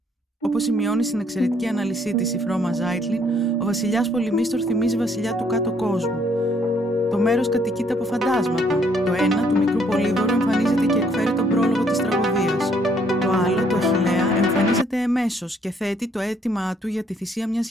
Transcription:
0.40 D4 F#4 D5, ride
0.66 ride
0.78 snare
0.90 ride
1.02 ride
1.14 ride
1.26 ride
1.38 B3, ride
1.52 snare
1.62 ride
1.75 snare
1.87 ride
2.00 ride
2.12 A#3, ride
2.24 ride
2.35 E4, ride
2.61 ride
2.73 snare
2.84 ride
3.09 ride
3.22 snare
3.34 open hi-hat
3.58 ride
3.83 ride
4.06 ride
4.19 snare
4.31 A#3 E4 F#4 C#5, ride
4.56 ride
4.67 snare
4.80 ride
4.92 ride
5.04 ride
5.16 ride
5.28 F#4, ride
5.41 snare
5.53 ride
5.66 snare
5.77 ride
5.89 ride
6.02 A#4, ride
6.13 ride
6.26 ride
6.51 ride
6.63 snare
6.75 ride
7.00 ride
7.12 snare
7.24 open hi-hat
7.49 ride
7.73 ride
7.97 ride
8.09 snare
8.21 F#3 B3 F#4 B4
8.34 B3
8.46 B3, ride
8.58 F#4, snare
8.70 D4
8.83 B4
8.94 D5, ride
9.07 F#4
9.19 D4 B4, ride
9.31 B3, snare
9.43 B3, ride
9.56 F#3, snare
9.68 F#4
9.80 B4
9.92 C#4 D5, ride
10.04 F#4
10.16 B3 E4, ride
10.29 B3
10.41 B3
10.53 F#4, snare
10.65 D4, ride
10.78 B4
10.90 D5, ride
11.02 F#4, snare
11.14 B4, open hi-hat
11.26 B3
11.38 B3, ride
11.51 F#3
11.63 F#4
11.75 B4
11.87 D5, ride
11.99 F#4, snare
12.12 G3 B3 G4, riser
12.24 B3
12.36 B3, ride
12.48 F#4, snare
12.60 D4, ride
12.73 B4
12.85 D5, ride
12.97 F#4, ride
13.09 F#4 B4
13.22 B3, snare
13.34 B3
13.46 F#3, snare
13.58 F#4, snare, ride
13.70 B4
13.81 E4 D5, snare, ride
13.95 F#4
14.07 B3, ride
14.19 B3, snare, ride
14.31 B3
14.44 F#4
14.55 D4, ride
14.68 B4

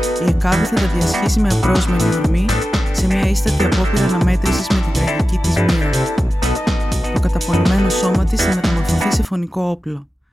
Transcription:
Already playing: B3 D#4 F#4 A4 B4 A5
0.03 open hi-hat, shaker
0.16 closed hi-hat, shaker
0.28 E2 D4 F#4 F#5, kick, closed hi-hat, shaker
0.40 closed hi-hat, shaker
0.52 E2 G3 B3 D4 E4 F#4, open hi-hat, shaker
0.65 closed hi-hat, shaker
0.76 G3 B3 D4 E4 F#4, kick, snare, closed hi-hat, shaker
0.89 closed hi-hat, shaker
1.01 E2, open hi-hat, shaker
1.14 G3 B3 D4 E4 F#4, closed hi-hat, shaker
1.26 kick, closed hi-hat, shaker
1.39 closed hi-hat, shaker
1.50 A2, open hi-hat, shaker
1.63 B1 G3 B3 D4 E4 F#4 B4, closed hi-hat, shaker
1.75 G3 B3 D4 E4 F#4, kick, snare, closed hi-hat, shaker
1.87 B3 C4 D4 G4 A4, closed hi-hat, shaker
2.00 A2 B4 G5, open hi-hat, shaker
2.12 closed hi-hat, shaker
2.24 A1, kick, closed hi-hat, shaker
2.37 closed hi-hat, shaker
2.48 A1 B3 C4 D4 G4 A4, snare, open hi-hat, shaker
2.62 closed hi-hat, shaker
2.73 B3 C4 D4 G4 A4, kick, snare, closed hi-hat, shaker
2.86 closed hi-hat, shaker
2.98 A1, kick, open hi-hat, shaker
3.10 B3 C4 D4 G4 A4, closed hi-hat, shaker
3.23 kick, closed hi-hat, shaker
3.35 closed hi-hat, shaker
3.47 D2, open hi-hat, shaker
3.60 E2 B3 C4 D4 G4 A4, closed hi-hat, shaker
3.72 B3 C4 D4 G4 A4, kick, snare, open hi-hat, shaker
3.84 C4 D4 E4 G4 A4, closed hi-hat, shaker
3.97 C3 E4 D5 A5, open hi-hat, shaker
4.09 closed hi-hat, shaker
4.21 C2, kick, closed hi-hat, shaker
4.34 closed hi-hat, shaker
4.45 C2 C4 D4 E4 G4 A4, open hi-hat, shaker
4.58 closed hi-hat, shaker
4.70 C4 D4 E4 G4 A4, kick, snare, closed hi-hat, shaker
4.83 closed hi-hat, shaker
4.95 C2, open hi-hat, shaker
5.07 C4 D4 E4 G4 A4, closed hi-hat, shaker
5.20 kick, closed hi-hat, shaker
5.32 closed hi-hat, shaker
5.44 E2, open hi-hat, shaker
5.56 G2 C4 D4 E4 G4 A4 B4, closed hi-hat, shaker
5.68 C4 D4 E4 G4 A4, kick, snare, closed hi-hat, shaker
5.81 C4 D4 E4 G4 A4, closed hi-hat, shaker
5.93 C3, open hi-hat, shaker
6.06 closed hi-hat, shaker
6.18 B1 D#4 B4, kick, closed hi-hat, shaker
6.31 closed hi-hat, shaker
6.42 B1 B3 D#4 F#4 A4 B4, snare, open hi-hat, shaker
6.55 D#5, closed hi-hat, shaker
6.67 B3 D#4 F#4 A4 B4, kick, snare, closed hi-hat, shaker
6.80 closed hi-hat, shaker
6.92 B1, kick, open hi-hat, shaker
7.04 B3 D#4 F#4 A4 B4, closed hi-hat, shaker
7.16 kick, closed hi-hat, shaker
7.29 closed hi-hat, shaker
7.41 open hi-hat, shaker
7.53 F#2 B3 D#4 F#4 A4 B4, closed hi-hat, shaker
7.65 B3 D#4 F#4 A4 B4, kick, snare, open hi-hat, shaker
7.78 B3 D#4 F#4 A4 B4, closed hi-hat, shaker
7.90 open hi-hat, shaker
8.03 closed hi-hat, shaker
8.15 E2 D4 F#4 F#5, kick, closed hi-hat, shaker
8.27 closed hi-hat, shaker
8.39 E2 G3 B3 D4 E4 F#4, open hi-hat, shaker
8.52 closed hi-hat, shaker
8.64 G3 B3 D4 E4 F#4, kick, snare, closed hi-hat, shaker
8.77 closed hi-hat, shaker
8.89 E2, open hi-hat, shaker
9.01 G3 B3 D4 E4 F#4, closed hi-hat, shaker
9.13 kick, closed hi-hat, shaker

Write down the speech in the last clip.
η Εκάβη θα τα διασχίσει με απρόσμενη ορμή σε μια ίστατη απόπειρα αναμέτρησης με την τραγική της μοίρα. Το καταπονημένο σώμα της θα μεταμορφωθεί σε φωνικό όπλο.